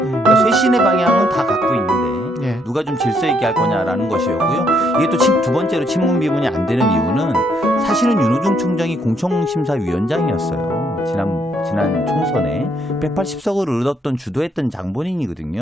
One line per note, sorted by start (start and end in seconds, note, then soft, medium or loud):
0.00 0.14 G4 medium
0.13 0.26 E4 medium
0.25 0.39 A3 medium
0.25 0.51 E5 medium
0.25 0.53 E6 loud
0.39 0.54 F#4 medium
0.52 0.67 C4 medium
0.52 0.78 F#5 medium
0.52 0.77 F#6 loud
0.65 0.80 F#4 medium
0.79 0.94 C4 medium
0.79 1.05 E5 medium
0.79 1.04 E6 loud
0.93 1.07 F#4 medium
1.06 1.21 A#3 medium
1.06 1.46 C#5 medium
1.06 1.44 C#6 loud
1.21 1.35 F#4 medium
1.35 1.49 E4 medium
1.49 1.63 F#4 medium
1.49 1.62 D#5 medium
1.49 1.62 D#6 medium
1.62 1.77 E4 medium
1.62 1.88 C#5 medium
1.62 1.90 C#6 medium
1.76 1.87 F#4 medium
1.89 2.48 B3 medium
1.89 2.56 F#4 medium
1.89 2.69 B4 medium
1.89 2.68 B5 medium
2.87 3.00 A4 medium
2.87 3.01 A5 medium
3.00 3.14 G4 medium
3.00 3.14 G5 medium
3.15 3.29 F#4 soft
3.15 3.29 F#5 medium
3.29 3.42 G4 medium
3.29 3.42 G5 medium
3.43 3.57 A4 medium
3.43 3.57 A5 medium
3.56 3.70 E3 medium
3.56 4.09 B4 medium
3.56 4.12 B5 medium
3.71 3.85 E4 soft
3.85 3.99 B3 medium
3.99 4.13 E4 soft
4.13 4.27 B3 medium
4.13 4.39 C5 medium
4.13 4.38 C6 medium
4.27 4.41 E4 medium
4.40 4.54 E3 medium
4.40 4.66 D5 medium
4.40 4.67 D6 medium
4.54 4.68 B3 medium
4.67 4.82 E4 medium
4.67 4.93 E5 medium
4.67 4.94 E6 loud
4.80 4.95 B3 medium
4.94 5.09 E4 medium
4.94 5.20 D5 medium
4.94 5.21 D6 medium
5.08 5.21 B3 medium
5.20 5.34 C4 medium
5.20 6.51 C5 medium
5.20 6.55 C6 loud
5.35 5.49 E4 medium
5.47 5.62 G4 medium
5.61 5.75 E4 medium
5.74 5.89 G4 medium
5.88 6.03 E4 medium
6.02 6.15 C4 medium
6.15 6.29 G4 medium
6.29 6.43 E4 medium
6.42 6.56 G4 medium
6.55 6.69 E4 medium
6.68 6.81 G4 medium
6.80 6.94 A3 medium
6.80 7.32 A4 medium
6.80 7.13 A5 loud
6.95 7.09 E4 medium
7.08 7.23 C#4 medium
7.22 7.36 E4 medium
7.35 7.50 A4 medium
7.35 7.61 B4 medium
7.35 7.63 B5 medium
7.50 7.64 E4 medium
7.63 7.77 A3 medium
7.63 7.89 C#5 medium
7.63 7.88 C#6 loud
7.76 7.91 C#4 medium
7.90 8.05 E4 medium
7.90 8.17 D#5 medium
7.90 8.15 D#6 medium
8.04 8.19 C#4 medium
8.17 8.33 A4 soft
8.17 8.45 C#5 medium
8.17 8.46 C#6 medium
8.32 8.47 E4 soft
8.46 9.06 B3 soft
8.46 9.14 D#4 soft
8.46 9.14 F#4 soft
8.46 9.28 B4 medium
8.46 9.27 B5 medium
9.31 9.88 G#4 medium
9.87 10.16 F#4 soft
10.15 10.41 E3 soft
10.15 11.76 B3 soft
10.15 11.76 E4 soft
10.15 10.53 G#4 medium
10.43 10.69 E3 soft
10.57 10.71 B4 medium
10.70 10.97 E3 soft
10.70 10.96 A4 medium
10.98 11.24 E3 soft
10.98 11.53 B4 medium
11.26 11.52 E3 soft
11.53 11.80 E3 soft
11.53 11.81 C#5 medium
11.80 12.07 D3 medium
11.80 13.39 B3 soft
11.80 13.39 E4 soft
11.80 11.94 D5 medium
11.94 12.08 E5 medium
12.07 12.34 D3 soft
12.07 12.21 G#5 medium
12.22 12.36 F#5 medium
12.35 12.61 D3 soft
12.35 12.60 E5 medium
12.62 12.88 D3 medium
12.90 13.15 D3 medium
13.17 13.42 D3 soft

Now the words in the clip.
음. 그러니까 쇄신의 방향은 다 갖고 있는데 예. 누가 좀 질서 있게 할 거냐라는 것이었고요. 이게 또 두 번째로 친문 비문이 안 되는 이유는 사실은 윤호중 총장이 공청심사위원장이었어요. 지난 지난 총선에 180석을 얻었던 주도했던 장본인이거든요.